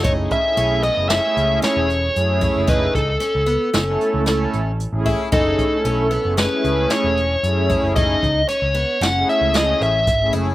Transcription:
<<
  \new Staff \with { instrumentName = "Lead electric guitar" } { \time 5/4 \key fis \dorian \tempo 4 = 114 cis''8 e''4 dis''8 e''4 cis''2 | b'8 a'2. r4. | a'2 b'4 cis''2 | dis''4 cis''4 fis''8 e''8 dis''8 e''4 r8 | }
  \new Staff \with { instrumentName = "Analog synth pad" } { \time 5/4 \key fis \dorian <a cis' e' gis'>16 <a cis' e' gis'>16 r16 <a cis' e' gis'>8. r16 <a cis' e' gis'>16 <a cis' e' gis'>16 <a cis' e' gis'>4~ <a cis' e' gis'>16 r8 <a cis' e' gis'>4~ | <a cis' e' gis'>16 r2 <a cis' e' a'>4~ <a cis' e' a'>16 r8. <a cis' e' gis'>8 r16 | <a cis' e' gis'>16 <a cis' e' gis'>16 r16 <a cis' e' a'>8. r16 <a cis' e' gis'>16 <a cis' e' gis'>16 <a cis' e' gis'>4~ <a cis' e' gis'>16 r8 <a cis' e' gis'>4~ | <a cis' e' gis'>16 r2 <a cis' e' gis'>4~ <a cis' e' gis'>16 r8. <a cis' e' gis'>8 r16 | }
  \new Staff \with { instrumentName = "Twelve-string acoustic guitar" } { \time 5/4 \key fis \dorian dis'4 cis'8 b8 cis'4 cis'4 r8 e'8 | dis'4 cis'8 b8 cis'4 cis'4 r8 e'8 | dis'4 cis'8 b8 cis'4 cis'4 r8 e'8 | dis'4 cis'8 b8 cis'4 cis'4 r8 e'8 | }
  \new Staff \with { instrumentName = "Picked electric bass" } { \clef bass \time 5/4 \key fis \dorian fis,,8 r8 b,,8. fis,,8 r16 cis,8 r16 e,,8. fis,8. fis,,16~ | fis,,8 cis,8 r16 cis,8 r16 fis,,8 r16 cis,8. a,,8. a,,8 r16 | fis,,8 r8 b,,8. fis,,8 r16 cis,8 r16 e,,8. fis,8. fis,,16~ | fis,,8 cis,8 r16 cis,8 r16 fis,,8 r16 cis,8. a,,8 gis,,8 fis,,8 | }
  \new DrumStaff \with { instrumentName = "Drums" } \drummode { \time 5/4 <hh bd>8 <hh bd>8 hh8 hh8 <hh sn>8 hh8 <hh sn>8 hh8 hh8 <hh bd>8 | <hh bd>8 <hh bd>8 hh8 hh8 <hh sn>8 hh8 <hh sn>8 hh8 hh8 <hh bd>8 | <hh bd>8 <hh bd>8 hh8 hh8 <hh sn>8 hh8 <hh sn>8 hh8 hh8 <hh bd>8 | <hh bd>8 <hh bd>8 hh8 hh8 <hh sn>8 hh8 <hh sn>8 hh8 <hh bd sn>8 hh8 | }
>>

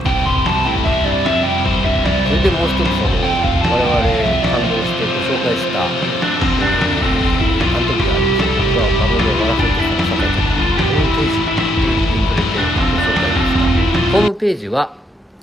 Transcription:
<<
  \new Staff \with { instrumentName = "Lead electric guitar" } { \time 4/4 \key f \lydian \tempo 4 = 151 g''8 c'''8 a''8 g''8 e''8 d''8 e''8 g''8 | c''8 e''8 d''8 c''2 r8 | g''8 f''8 a''8 g''8 f''8 e''8 d''8 c''8~ | c''2.~ c''8 d'8 |
c'8 d'4 c'4 e'8 f'4 | g'4 a'8 g'4. f'8 e'8 | d'8 e'4 d'4 f'8 g'8 e'8~ | e'8. e'16 e'4. r4 d'8 |
c'8 d'4 c'4 e'8 f'4 | }
  \new Staff \with { instrumentName = "Distorted electric guitar" } { \time 4/4 \key f \lydian <c e g c' e'>8 <c e g c' e'>8 <c e g c' e'>8 <c e g c' e'>8 <c e g c' e'>8 <c e g c' e'>8 <c e g c' e'>8 <c e g c' e'>8 | <c e g c' e'>8 <c e g c' e'>8 <c e g c' e'>8 <c e g c' e'>8 <c e g c' e'>8 <c e g c' e'>8 <c e g c' e'>8 <f a c' f'>8 | <f a c' f'>8 <f a c' f'>8 <f a c' f'>8 <f a c' f'>8 <f a c' f'>8 <f a c' f'>8 <f a c' f'>8 <f a c' f'>8 | <f a c' f'>8 <f a c' f'>8 <f a c' f'>8 <f a c' f'>8 <f a c' f'>8 <f a c' f'>8 <f a c' f'>8 <f a c' f'>8 |
<f, c f a c'>4 <f, c f a c'>8 <f, c f a c'>8 <f, c f a c'>4 <f, c f a c'>8 <f, c f a c'>8 | <c g c' e'>4 <c g c' e'>8 <c g c' e'>8 <c g c' e'>4 <c g c' e'>8 <c g c' e'>8 | <g, d g b d'>4 <g, d g b d'>8 <g, d g b d'>8 <g, d g b d'>4 <g, d g b d'>8 <a, e a c' e'>8 | <a, e a c' e'>4 <a, e a c' e'>8 <a, e a c' e'>8 <a, e a c' e'>4 <a, e a c' e'>8 <a, e a c' e'>8 |
<f a c' f'>4 <f a c' f'>8 <f a c' f'>8 <f a c' f'>4 <f a c' f'>8 <f a c' f'>8 | }
  \new Staff \with { instrumentName = "Distorted electric guitar" } { \clef bass \time 4/4 \key f \lydian <c g c'>8 <c g c'>8 <c g c'>8 <c g c'>8 <c g c'>8 <c g c'>8 <c g c'>8 <c g c'>8 | <c g c'>8 <c g c'>8 <c g c'>8 <c g c'>8 <c g c'>8 <c g c'>8 <c g c'>8 <f, c f>8 | <f, c f>8 <f, c f>8 <f, c f>8 <f, c f>8 <f, c f>8 <f, c f>8 <f, c f>8 <f, c f>8 | <f, c f>8 <f, c f>8 <f, c f>8 <f, c f>8 <f, c f>8 <f, c f>8 <f, c f>8 <f, c f>8 |
r1 | r1 | r1 | r1 |
<f, c f>4 <f, c f>8 <f, c f>8 <f, c f>4 <f, c f>8 <f, c f>8 | }
  \new Staff \with { instrumentName = "Picked electric bass" } { \clef bass \time 4/4 \key f \lydian c,8 c,8 c,8 a,8 c,8 g,8 f,4 | c,8 g,8 c,8 c,8 c,8 c,8 g,8 f,,8 | f,,8 f,,8 f,,8 d,8 f,,8 c,8 a,,4 | r1 |
f,,8 f,,8 d,8 f,,8 f,,4 b,,4 | c,8 c,8 c,8 c,8 c,8 c,8 c,8 c,8 | g,,8 g,,8 f,8 g,,8 g,,4 aes,,8 a,,8 | a,,8 a,,8 a,,8 a,,8 a,,8 a,,8 a,,8 e,,8 |
f,,8 f,,8 d,8 f,,8 f,,4 b,,4 | }
  \new DrumStaff \with { instrumentName = "Drums" } \drummode { \time 4/4 <hho bd>8 bd16 bd16 <hho sn>8. bd16 <hho bd>4 <hho sn>4 | <hho bd>8 bd16 bd16 <hho sn>8. bd16 <hho bd>4 <hho sn>8 bd8 | hho8 bd16 bd16 <hho sn>8. bd16 <hho bd>4 <hho sn>4 | r4 r4 r4 sn8 sn8 |
<cymc bd>4 <cymc sn>8 bd8 <cymc bd>8 bd8 <cymc sn>4 | <cymc bd>4 <cymc sn>8 bd8 <cymc bd>8 bd8 <cymc sn>4 | <cymc bd>4 <cymc sn>8 bd8 <cymc bd>8 bd8 <cymc sn>8 bd8 | cymc4 <cymc sn>8 bd8 <cymc bd>8 bd8 <cymc sn>4 |
<cymc bd>4 <cymc sn>8 bd8 <cymc bd>8 bd8 <cymc sn>4 | }
>>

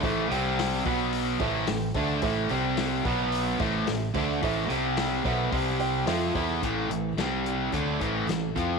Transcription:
<<
  \new Staff \with { instrumentName = "Upright piano" } { \time 4/4 \key a \minor \tempo 4 = 109 << { r2. g''8 a''8 | r1 | r1 | r1 | } \\ { <a' c'' e''>8 <g' c'' g''>4 <fis' b' fis''>4 <a' c'' e''>4 <a' c'' e''>8 | <a' c'' e''>8 <g' c'' g''>4 <fis' b' fis''>4 <a' c'' e''>4 <a' c'' e''>8 | <a' c'' e''>8 <g' c'' g''>4 <a' c'' e''>8 <g' c'' g''>8 <g' c'' g''>8 <a' c'' e''>8 <a' c'' e''>8 | r1 | } >> }
  \new Staff \with { instrumentName = "Steel-string acoustic guitar" } { \time 4/4 \key a \minor r1 | r1 | r1 | <a, e a c' e' a'>8 <a c' e' a'>8 <c g c' g'>8 <g c' g'>8 <a, a c' e' a'>8 <c' e' a'>8 <a c' e' a'>8 <c' e' a'>8 | }
  \new Staff \with { instrumentName = "Distorted electric guitar" } { \clef bass \time 4/4 \key a \minor <a, e a>8 <c g c'>4 <b, fis b>4 <a, e a>8 <a, e>8 <d a d'>8 | <a, e a>8 <c g c'>4 <b, fis b>4 <a, e a>8 <a, e>8 <d a d'>8 | <a, e a>8 <c g c'>4 <b, fis b>8 <c g c'>4 <f c' f'>8 <e b e'>8 | <a, e a>8 <a, e>8 <c g c'>4 <d a d'>8 <a, e a>8 <a, e>8 <f c' f'>8 | }
  \new Staff \with { instrumentName = "Distorted electric guitar" } { \clef bass \time 4/4 \key a \minor <a, e a>8 <c g c'>4 <b, fis b>4 <a, e a>8 <a, e>8 <d a d'>8 | <a, e a>8 <c g c'>4 <b, fis b>4 <a, e a>8 <a, e>8 <d a d'>8 | <a, e a>8 <c g c'>4 <b, fis b>8 <c g c'>4 <f c' f'>8 <e b e'>8 | <a, e a>8 <a, e>8 <c g c'>4 <d a d'>8 <a, e a>8 <a, e>8 <f c' f'>8 | }
  \new Staff \with { instrumentName = "Fingered electric bass" } { \clef bass \time 4/4 \key a \minor a,,8 c,4 b,,4 a,,8 a,,8 d,8 | a,,8 c,4 b,,4 a,,8 a,,8 d,8 | a,,8 c,4 b,,8 c,4 f,8 e,8 | a,,8 a,,8 c,4 d,8 a,,8 a,,8 f,8 | }
  \new DrumStaff \with { instrumentName = "Drums" } \drummode { \time 4/4 <hho bd>8 hho8 <hho sn>8 <hho bd>8 hho8 <hho bd>8 <hho sn>8 <hho bd>8 | <hho bd>8 hho8 <hho sn>8 <hho bd>8 hho8 <hho bd>8 <hho sn>8 <hho bd>8 | <hho bd>8 hho8 <hho sn>8 <hho bd>8 <hho bd>8 hho8 <hho sn>8 <hho bd>8 | <hh bd>8 hh8 <hh sn>8 hh8 <hh bd>8 <hh bd>8 <hh sn>8 <hh bd>8 | }
>>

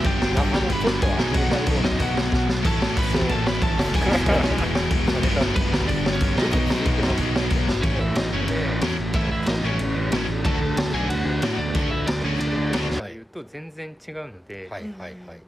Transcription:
<<
  \new Staff \with { instrumentName = "Lead electric guitar" } { \time 4/4 \key a \lydian \tempo 4 = 185 <g' g''>4. <g' g''>8 <b' b''>4 <gis' gis''>4 | <fis' fis''>4 r8 <dis' dis''>8 <fis' fis''>4. r8 | <a' a''>4 <b' b''>4 <a' a''>8 <b' b''>8 <a' a''>4 | <gis' gis''>2.~ <gis' gis''>8 r8 |
r4 <b b'>4 <d' d''>8. <cis' cis''>8. <dis' dis''>8 | <dis' dis''>2. r4 | <cis' cis''>8 <e' e''>8 <dis' dis''>8 <cis' cis''>2 r8 | <e' e''>8 <e' e''>8 <dis' dis''>8 <cis' cis''>2 r8 |
<a' a''>4. <gis' gis''>8 <fis' fis''>4. <d' d''>8~ | <d' d''>8 <e' e''>8 <d' d''>8 <cis' cis''>8 <d' d''>4. r8 | }
  \new Staff \with { instrumentName = "Distorted electric guitar" } { \time 4/4 \key a \lydian <g, d g b d'>2.~ <g, d g b d'>8 <b, dis fis b dis'>8~ | <b, dis fis b dis'>2.~ <b, dis fis b dis'>8 r8 | <a, e a cis' e'>1 | <e gis b e'>1 |
<g, d g b d'>2.~ <g, d g b d'>8 <b, fis b dis'>8~ | <b, fis b dis'>2.~ <b, fis b dis'>8 r8 | <a, e a cis' e'>8 r4 <a, e a cis' e'>8 r4 <a, e a cis' e'>8 r8 | <a, e a cis' e'>8 r4 <a, e a cis' e'>8 r4 <a, e a cis' e'>8 r8 |
<d a d' fis'>8 r4 <d a d' fis'>8 r4 <d a d' fis'>8 r8 | <d a d' fis'>8 r4 <d a d' fis'>8 r4 <d a d' fis'>8 r8 | }
  \new Staff \with { instrumentName = "Overdriven electric guitar" } { \clef bass \time 4/4 \key a \lydian <g, d g>8 <g, d g>8 <g, d g>8 <g, d g>8 <g, d g>8 <g, d g>8 <g, d g>8 <b, fis b>8 | <b, fis b>8 <b, fis b>8 <b, fis b>8 <b, fis b>8 <b, fis b>8 <b, fis b>8 <b, fis b>8 <b, fis b>8 | <a, e a>8 <a, e a>8 <a, e a>8 <a, e a>8 <a, e a>8 <a, e a>8 <a, e a>8 <a, e a>8 | <e, b, e>8 <e, b, e>8 <e, b, e>8 <e, b, e>8 <e, b, e>8 <e, b, e>8 <e, b, e>8 <e, b, e>8 |
<g, d g>8 <g, d g>8 <g, d g>8 <g, d g>8 <g, d g>8 <g, d g>8 <g, d g>8 <b, fis b>8 | <b, fis b>8 <b, fis b>8 <b, fis b>8 <b, fis b>8 <b, fis b>8 <b, fis b>8 <b, fis b>8 <b, fis b>8 | <a, e a>4. <a, e a>2~ <a, e a>8 | <a, e a>4. <a, e a>2~ <a, e a>8 |
<d a d'>4. <d a d'>2~ <d a d'>8 | <d a d'>4. <d a d'>2~ <d a d'>8 | }
  \new Staff \with { instrumentName = "Picked electric bass" } { \clef bass \time 4/4 \key a \lydian g,,8 g,,8 g,,8 d,8 g,,4 g,,8 b,,8 | b,,8 b,,8 b,,8 fis,8 b,,4 b,,8 b,,8 | a,,8 a,,8 a,,8 e,8 a,,4 a,,8 fis,,8 | e,,8 e,,8 e,,8 b,,8 e,,4 e,,8 e,,8 |
g,,8 g,,8 g,,8 d,8 g,,4 g,,8 b,,8 | b,,8 b,,8 b,,8 fis,8 b,,4 b,,8 gis,,8 | a,,8 a,,8 a,,8 fis,,8 a,,8 a,,8 e,8 a,,8 | a,,8 a,,8 a,,8 a,,8 a,,8 a,,8 a,,8 a,,8 |
d,8 d,8 d,8 b,,8 d,8 d,8 a,8 d,8 | d,8 d,8 d,8 d,8 d,8 d,8 d,8 d,8 | }
  \new DrumStaff \with { instrumentName = "Drums" } \drummode { \time 4/4 <cymc bd>8 sn8 <cymc bd>8 sn16 bd16 <cymc bd>8 sn8 <cymc bd>8 sn8 | <cymc bd>8 sn8 <cymc bd>8 sn16 bd16 <cymc bd>8 sn8 <bd sn>8 sn8 | <cymc bd>8 sn8 <cymc bd>8 sn16 bd16 <cymc bd>8 sn8 <cymc bd>8 sn8 | <cymc bd>8 sn8 <cymc bd>8 sn16 bd16 <cymc bd>8 sn8 <cymc bd>8 sn8 |
<cymc bd>8 sn8 <cymc bd>8 sn16 bd16 <cymc bd>8 sn8 <cymc bd>8 sn8 | <cymc bd>8 sn8 <cymc bd>8 sn16 bd16 <cymc bd>8 sn8 <cymc bd>8 sn8 | <bd cymr>4 <cymr sn>4 cymr4 <cymr sn>4 | <bd cymr>4 <cymr sn>4 cymr4 <cymr sn>4 |
<bd cymr>4 <cymr sn>4 cymr4 <cymr sn>4 | <bd cymr>4 <cymr sn>4 cymr4 <cymr sn>8 sn8 | }
>>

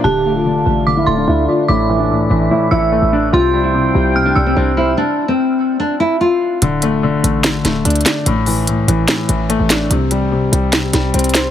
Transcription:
<<
  \new Staff \with { instrumentName = "Synth bell" } { \time 4/4 \key d \minor \tempo 4 = 146 a''2 d'''8 c'''8 r4 | d'''2~ d'''8 e'''4. | c'''2 f'''8 e'''8 r4 | r1 |
r1 | r1 | r1 | }
  \new Staff \with { instrumentName = "Woodwind section" } { \time 4/4 \key d \minor << { f''1 | e''1 | g''1 | r1 |
r1 | r1 | r1 | } \\ { <d' a'>1~ | <d' a'>1 | <f c''>1 | r1 |
r1 | r1 | r1 | } >> }
  \new Staff \with { instrumentName = "Nylon-string guitar" } { \time 4/4 \key d \minor g'8. f'4. e'8 d'16 e'8 f'8 | e'8. d'4~ d'16 e'8 e'4 d'8 | f'8. e'4. d'8 c'16 d'8 e'8 | d'8. c'4~ c'16 d'8 e'8 f'4 |
r1 | r1 | r1 | }
  \new Staff \with { instrumentName = "Grand piano" } { \clef bass \time 4/4 \key d \minor d8 a8 d8 a8 d8 a8 d'8 d''8 | a,8 e8 a,8 e8 a,8 e8 a8 d'8 | c8 g8 c8 g8 c8 g8 c'8 c''8 | r1 |
d8 a8 d8 a8 d8 a8 d'8 d''8 | a,8 e8 a,8 e8 a,8 e8 a8 d'8 | c8 g8 c8 g8 c8 g8 c'8 c''8 | }
  \new Staff \with { instrumentName = "808-style bass" } { \clef bass \time 4/4 \key d \minor d,,4. a,,4 d,,8 d,8 r8 | a,,4 c,8 a,,8 r8 a,,8. a,,8. | c,4. c,4 c,8 c,4 | r1 |
d,,4. a,,4 d,,8 d,8 r8 | a,,4 c,8 a,,8 r8 a,,8. a,,8. | c,4. c,4 c,8 c,4 | }
  \new DrumStaff \with { instrumentName = "Drums" } \drummode { \time 4/4 r4 r4 r4 r4 | r4 r4 r4 r4 | r4 r4 r4 r4 | r4 r4 r4 r4 |
hh8 hh8 r8 hh8 <hc hh sn>8 <hh sn>8 hh32 hh32 hh32 hh32 <hc hh sn>8 | hh8 hho8 hh8 hh8 <hc hh sn>8 hh8 hh8 <hc hh sn>8 | hh8 hh8 r8 hh8 <hc hh sn>8 <hh sn>8 hh32 hh32 hh32 hh32 <hc hh sn>8 | }
>>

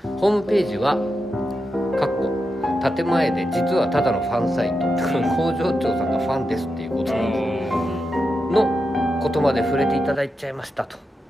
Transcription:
\new Staff \with { instrumentName = "Upright piano" } { \time 3/4 \key f \minor \tempo 4 = 143 << { r2. | r4. c''4. | aes''4 g''4 f''4 | f''4. ees''8 f''4 |
g''4. f''8 e''4~ | e''4 r8 e''4. | c'''4 bes''4 g''4 | g''4. f''8 g''4 | } \\ { c,4 <aes f' c''>4 <aes f' c''>4 | c,4 <g e' bes'>4 <g e' bes'>4 | f,4 <f c' c''>4 <f c' c''>4 | c,4 <f c' c''>4 <f c' c''>4 |
e,4 <g c' c''>4 <g c' c''>4 | e,4 <g c' c''>4 <g c' c''>4 | e,4 <g c' bes'>4 <g c' bes'>4 | e,4 <g c' bes'>4 <g c' bes'>4 | } >> }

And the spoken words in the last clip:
ホームページはかっこ建前で実はただのファンサイト、うん。工場長さんがファンですっていうことなんです。うんのことまで触れていただいちゃいましたと、